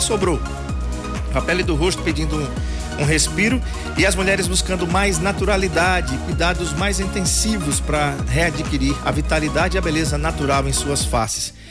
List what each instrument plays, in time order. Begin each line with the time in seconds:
Already playing: analog synth pad C#3 C#4 F4 G#4
0.10 analog synth bass C#2, supersaw synth G#3 C#4 F4 C#5 D#5, synth pluck D#6, closed hi-hat, shaker
0.22 kick, clap, closed hi-hat, shaker
0.34 analog synth bass C#2, supersaw synth G#3 C#4 F4 C#5 D#5, synth pluck D#6, closed hi-hat, shaker
0.45 analog synth bass C#2, supersaw synth G#3 C#4 F4 C#5 F5, synth pluck F6, open hi-hat, high woodblock, shaker
0.57 closed hi-hat, shaker
0.69 analog synth bass B1, supersaw synth G#3 B3 D#4 B4 D#5, analog synth pad G#3 B3 D#4, synth pluck D#6, kick, closed hi-hat, shaker
0.81 closed hi-hat, shaker
0.92 open hi-hat, shaker
1.04 analog synth bass B1, supersaw synth G#3 B3 D#4 B4 D#5, synth pluck D#6, clap, closed hi-hat, shaker
1.16 kick, clap, closed hi-hat, shaker
1.28 closed hi-hat, shaker
1.39 analog synth bass B1, supersaw synth G#3 B3 D#4 B4 D#5, synth pluck D#6, open hi-hat, high woodblock, shaker
1.51 closed hi-hat, shaker
1.63 kick, closed hi-hat, shaker
1.74 analog synth bass B1, supersaw synth G#3 B3 D#4 B4 D#5, synth pluck D#6, closed hi-hat, shaker
1.86 open hi-hat, shaker
1.98 analog synth bass B1, supersaw synth G#3 B3 D#4 B4 C#5, synth pluck C#6, closed hi-hat, shaker
2.10 kick, clap, closed hi-hat, shaker
2.21 analog synth bass B1, supersaw synth G#3 B3 D#4 B4 C#5, synth pluck C#6, closed hi-hat, shaker
2.33 analog synth bass B1, supersaw synth G#3 B3 D#4 B4 D#5, synth pluck D#6, open hi-hat, high woodblock, shaker
2.45 closed hi-hat, shaker
2.56 analog synth bass D#2, analog synth pad D#3 F#4 A#4, supersaw synth A#3 D#4 F#4 D#5 F#5, synth pluck F#6, kick, closed hi-hat, crash, shaker
2.68 closed hi-hat, shaker
2.80 open hi-hat, shaker
2.91 analog synth bass D#2, supersaw synth A#3 D#4 F#4 D#5 F#5, synth pluck F#6, closed hi-hat, shaker
3.03 kick, clap, closed hi-hat, shaker
3.15 closed hi-hat, shaker
3.27 analog synth bass D#2, supersaw synth A#3 D#4 F#4 D#5 F#5, synth pluck F#6, open hi-hat, high woodblock, shaker
3.38 closed hi-hat, shaker
3.50 kick, closed hi-hat, shaker
3.62 analog synth bass D#2, supersaw synth A#3 D#4 F#4 D#5 F#5, synth pluck F#6, closed hi-hat, shaker
3.74 open hi-hat, high woodblock, shaker
3.85 analog synth bass D#2, supersaw synth A#3 D#4 F#4 D#5 F5, synth pluck F6, closed hi-hat, shaker
3.97 kick, clap, closed hi-hat, shaker
4.09 analog synth bass D#2, supersaw synth A#3 D#4 F#4 D#5 F5, synth pluck F6, closed hi-hat, shaker
4.20 analog synth bass D#2, supersaw synth A#3 D#4 F#4 D#5 F#5, synth pluck F#6, open hi-hat, high woodblock, shaker
4.32 closed hi-hat, shaker
4.44 analog synth bass D#2, supersaw synth A#3 D#4 F#4 D#5 F#5, analog synth pad G#4, synth pluck F#6, kick, closed hi-hat, shaker
4.56 closed hi-hat, shaker
4.67 open hi-hat, shaker
4.79 analog synth bass D#2, supersaw synth A#3 D#4 F#4 D#5 F#5, synth pluck F#6, clap, closed hi-hat, shaker
4.91 kick, clap, closed hi-hat, shaker
5.03 closed hi-hat, shaker
5.14 analog synth bass D#2, supersaw synth A#3 D#4 F#4 D#5 F#5, synth pluck F#6, open hi-hat, high woodblock, shaker
5.26 closed hi-hat, shaker
5.38 kick, closed hi-hat, shaker
5.49 analog synth bass D#2, supersaw synth A#3 D#4 F#4 D#5 F#5, synth pluck F#6, closed hi-hat, shaker
5.61 open hi-hat, shaker
5.73 analog synth bass D#2, supersaw synth A#3 D#4 F#4 D#5 F5, synth pluck F6, closed hi-hat, shaker
5.84 kick, clap, closed hi-hat, shaker
5.96 analog synth bass D#2, supersaw synth A#3 D#4 F#4 D#5 F5, synth pluck F6, closed hi-hat, shaker
6.08 analog synth bass D#2, supersaw synth A#3 D#4 F#4 D#5 F#5, synth pluck F#6, open hi-hat, high woodblock, shaker
6.20 closed hi-hat, shaker
6.31 analog synth bass C#2, analog synth pad C#3 C#4 F4, supersaw synth G#3 C#4 F4 C#5 F5, synth pluck F6, kick, closed hi-hat, shaker
6.43 closed hi-hat, shaker
6.55 open hi-hat, shaker
6.67 analog synth bass C#2, supersaw synth G#3 C#4 F4 C#5 F5, synth pluck F6, closed hi-hat, shaker
6.78 kick, clap, closed hi-hat, shaker
6.90 closed hi-hat, shaker
7.02 analog synth bass C#2, supersaw synth G#3 C#4 F4 C#5 F5, synth pluck F6, open hi-hat, high woodblock, shaker
7.14 closed hi-hat, shaker
7.25 kick, closed hi-hat, shaker
7.37 analog synth bass C#2, supersaw synth G#3 C#4 F4 C#5 F5, synth pluck F6, closed hi-hat, shaker
7.49 open hi-hat, high woodblock, shaker
7.60 analog synth bass C#2, supersaw synth G#3 C#4 F4 C#5 D#5, synth pluck D#6, closed hi-hat, shaker
7.72 kick, clap, closed hi-hat, shaker
7.84 analog synth bass C#2, supersaw synth G#3 C#4 F4 C#5 D#5, synth pluck D#6, closed hi-hat, shaker
7.95 analog synth bass C#2, supersaw synth G#3 C#4 F4 C#5 F5, synth pluck F6, open hi-hat, high woodblock, shaker
8.07 closed hi-hat, shaker
8.19 analog synth bass B1, supersaw synth G#3 B3 D#4 B4 D#5, analog synth pad G#3 B3 D#4, synth pluck D#6, kick, closed hi-hat, shaker
8.31 closed hi-hat, shaker
8.42 open hi-hat, shaker
8.54 analog synth bass B1, supersaw synth G#3 B3 D#4 B4 D#5, synth pluck D#6, clap, closed hi-hat, shaker
8.66 kick, clap, closed hi-hat, shaker
8.78 closed hi-hat, shaker
8.89 analog synth bass B1, supersaw synth G#3 B3 D#4 B4 D#5, synth pluck D#6, open hi-hat, high woodblock, shaker
9.01 closed hi-hat, shaker
9.13 kick, closed hi-hat, shaker
9.24 analog synth bass B1, supersaw synth G#3 B3 D#4 B4 D#5, synth pluck D#6, closed hi-hat, shaker
9.36 open hi-hat, shaker
9.48 analog synth bass B1, supersaw synth G#3 B3 D#4 B4 C#5, synth pluck C#6, open hi-hat, shaker
9.60 kick, clap, closed hi-hat, shaker
9.71 analog synth bass B1, supersaw synth G#3 B3 D#4 B4 C#5, synth pluck C#6, closed hi-hat, shaker
9.83 analog synth bass B1, supersaw synth G#3 B3 D#4 B4 D#5, synth pluck D#6, open hi-hat, high woodblock, shaker
9.95 closed hi-hat, shaker
10.06 analog synth bass D#2, analog synth pad D#3 F#4 A#4, supersaw synth A#3 D#4 F#4 D#5 F#5, synth pluck F#6, kick, closed hi-hat, shaker
10.18 closed hi-hat, shaker
10.30 open hi-hat, shaker
10.41 analog synth bass D#2, supersaw synth A#3 D#4 F#4 D#5 F#5, synth pluck F#6, closed hi-hat, shaker
10.53 kick, clap, closed hi-hat, shaker
10.65 closed hi-hat, shaker
10.77 analog synth bass D#2, supersaw synth A#3 D#4 F#4 D#5 F#5, synth pluck F#6, open hi-hat, high woodblock, shaker
10.88 closed hi-hat, shaker
11.00 kick, closed hi-hat, shaker
11.12 analog synth bass D#2, supersaw synth A#3 D#4 F#4 D#5 F#5, synth pluck F#6, closed hi-hat, shaker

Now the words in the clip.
sobrou? A pele do rosto pedindo um, um respiro e as mulheres buscando mais naturalidade cuidados mais intensivos para readquirir a vitalidade e a beleza natural em suas faces.